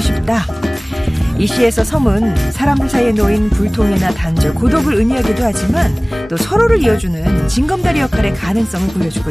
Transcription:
<<
  \new Staff \with { instrumentName = "Clean electric guitar" } { \time 4/4 \key ees \major \tempo 4 = 104 <des' f' g' ees''>16 r8 <des' f' g' ees''>16 <des' f' g' ees''>16 r16 <des' f' g' ees''>16 r8. <des' f' g' ees''>16 r4 <des' f' g' f''>16 | <des' f' g' ees''>16 r8 <des' f' g' ees''>16 <des' f' g' ees''>16 r16 <des' f' g' f''>16 r8. <des' f' g' ees''>16 r8. <des' f' g' ees''>16 r16 | <c' g' bes' ees''>16 r8 <c' g' bes' ees''>16 <c' g' bes' ees''>16 r16 <c' g' bes' ees''>16 r8. <c' g' bes' ees''>16 r4 <c' g' bes' f''>16 | r8 <c' g' bes' ees''>8 r8 <c' g' bes' f''>8 <c' g' bes' ees''>8 r4. | }
  \new Staff \with { instrumentName = "Slap bass" } { \clef bass \time 4/4 \key ees \major ees,8 r4 r16 ees,16 ees,8 r8. f,,8 r16 | ees,16 r16 des,16 r8. f,16 r16 f,8 r16 ees,16 r8 des,16 e,16 | f,8 r4 r16 f,16 f,8 r8. bes,,16 ees,16 e,16 | r8 f,,8 r8 f,,8 f,,8 r4. | }
  \new DrumStaff \with { instrumentName = "Drums" } \drummode { \time 4/4 <hh bd>8 hho8 <hc hh sn>8 hho8 <hh bd>8 hh8 <hc hh sn>8 <hho bd>8 | <hh bd>8 hho8 <hc hh sn>8 <hho bd>8 <hh bd>8 <hh bd>8 <hc hh sn>8 hho8 | <hh bd>8 hho8 <hc hh sn>8 hho8 <hh bd>8 hh8 <hc hh sn>8 <hho bd>8 | r8 <cymc bd sn>8 r8 <bd sn>8 <cymc bd sn>8 sn16 sn16 r16 sn16 sn16 sn16 | }
>>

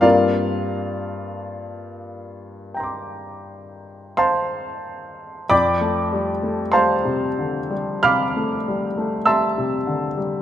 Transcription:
<<
  \new Staff \with { instrumentName = "Grand piano" } { \time 4/4 \key f \major \tempo 4 = 45 << { <f' bes' d'' f''>2. <c'' f'' a'' c'''>4 | <d'' g'' b'' d'''>4 <c'' f'' a'' c'''>4 <f'' b'' d''' f'''>4 <e'' a'' c''' e'''>4 | } \\ { r2 <g'' bes'' c''' d'''>2 | r1 | } >> }
  \new Staff \with { instrumentName = "Grand piano" } { \clef bass \time 4/4 \key f \major <g, g bes c' d'>1 | f,16 a16 g16 a16 g16 c16 d16 g16 c16 a16 g16 a16 g16 c16 d16 g16 | }
>>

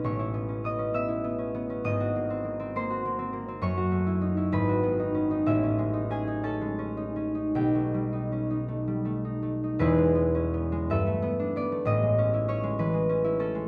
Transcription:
<<
  \new Staff \with { instrumentName = "Harp" } { \time 6/8 \key a \lydian \tempo 4. = 64 << { <b'' cis'''>4 dis'''8 e'''4. | dis'''4. bis''4. | cis'''4. b''4. | e''4 gis''8 a''4. |
g''2. | b'4. e''4 d''8 | dis''4 cis''8 b'4 a'8 | } \\ { <b' cis''>4 dis''8 e''4. | dis''4. bis'4. | cis''4. b'4. | e'4 gis'8 a'4. |
g'2. | <e' gis'>4. <a' b'>4.~ | <a' b'>2. | } >> }
  \new Staff \with { instrumentName = "Harp" } { \time 6/8 \key a \lydian <a,, cis'>16 e'16 b16 cis'16 b16 cis'16 b16 e'16 b16 cis'16 b16 cis'16 | gis,,16 fis'16 ais16 bis16 ais16 bis16 ais16 fis'16 ais16 bis16 ais16 bis16 | fis,16 fis'16 a16 e'16 dis'16 e'16 gis,,16 fis'16 b16 dis'16 cis'16 dis'16 | a,,16 cis'16 gis16 dis'16 cis'16 dis'16 cis'16 gis16 cis'16 dis'16 cis'16 dis'16 |
b,,16 a16 g16 dis'16 cis'16 dis'16 a16 g16 a16 dis'16 a16 dis'16 | <e,, e,>16 gis16 b16 cis'16 b16 gis16 g,16 a16 b16 d'16 b16 a16 | <a,, a,>16 gis16 cis'16 e'16 cis'16 gis16 e16 gis16 cis'16 e'16 cis'16 gis16 | }
>>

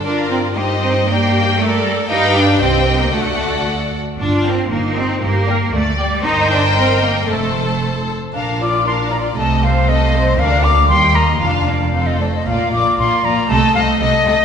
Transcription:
<<
  \new Staff \with { instrumentName = "Flute" } { \time 2/4 \key g \minor \tempo 4 = 116 r2 | r2 | r2 | r2 |
r2 | r2 | \key bes \major r2 | r2 |
f''8 d'''8 c'''8 bes''8 | a''8 f''8 ees''4 | f''8 d'''8 c'''8 bes''8 | f''4~ f''16 ees''16 d''16 ees''16 |
f''8 d'''8 c'''8 bes''8 | a''8 f''8 ees''4 | }
  \new Staff \with { instrumentName = "Violin section" } { \time 2/4 \key g \minor d''4 ees''4 | g''8 g''8 d''4 | g''4 g''4 | fis''4. r8 |
r8 g''8 r8 g''8 | r8 g''8 r8 g''8 | \key bes \major g''2 | a''4. r8 |
f''8 d''8 f''8 d''8 | ees''8 c''8 ees''8 c''8 | d''8 f''8 g''8 ees''8 | f''8 d''8 a'8 c''8 |
d''8 d''8 d''8 d''8 | ees''8 ees''8 ees''8 ees''8 | }
  \new Staff \with { instrumentName = "Violin section" } { \time 2/4 \key g \minor << { bes'4 c''4 | d''4 d''4 | f''4 ees''4 | d''4. r8 |
r8 d''8 r8 ees''8 | r8 d''8 r8 d''8 | \key bes \major ees''2 | c''4. r8 |
bes'8 d''8 bes'8 d''8 | a'8 c''8 a'8 c''8 | bes'8 d''8 g'8 bes'8 | f'8 d'8 f'8 a'8 |
f'8 f'8 f'8 f'8 | a'8 a'8 a'8 a'8 | } \\ { bes'4 g'4 | g'4 bes'4 | b'4 c''8 bes'8 | a'4. r8 |
r8 bes'8 r8 g'8 | r8 g'8 r8 g'8 | bes'2 | a'4. r8 |
r2 | r2 | r2 | r2 |
r2 | r2 | } >> }
  \new Staff \with { instrumentName = "Viola section" } { \time 2/4 \key g \minor f'4 ees'4 | g'4 a'4 | g'4 g'4 | fis'4. r8 |
f'4 ees'4 | g'8 bes'8 d''4 | \key bes \major c''4 bes'4 | a'4. r8 |
d'8 f'8 d'8 f'8 | a8 c'8 a8 c'8 | d'8 bes8 g8 bes8 | d'8 bes8 c'8 a8 |
bes8 bes8 bes8 bes8 | a8 a8 a8 a8 | }
  \new Staff \with { instrumentName = "Cello section" } { \time 2/4 \key g \minor d'8 c'8 bes8 c'8 | bes4 a8 g8 | ees'8 d'8 c'8. bes16 | a4 r4 |
d'8 c'8 bes8 c'8 | bes4 a8 g8 | \key bes \major ees'8 d'8 c'8 bes8 | a4 r4 |
bes,2 | c2 | d,4 ees,4 | f,4. r8 |
bes,8 bes,8 bes,8 bes,8 | c8 c8 c8 c8 | }
  \new Staff \with { instrumentName = "Double bass section" } { \clef bass \time 2/4 \key g \minor g,2~ | g,2 | g,4 c,4 | d,4. r8 |
g,,4 g,,4 | g,,4 d,4 | \key bes \major g,,2 | f,,4. r8 |
bes,,2 | c,2 | d,4 ees,4 | f,,4. r8 |
bes,,8 bes,,8 bes,,8 bes,,8 | c,8 c,8 c,8 c,8 | }
>>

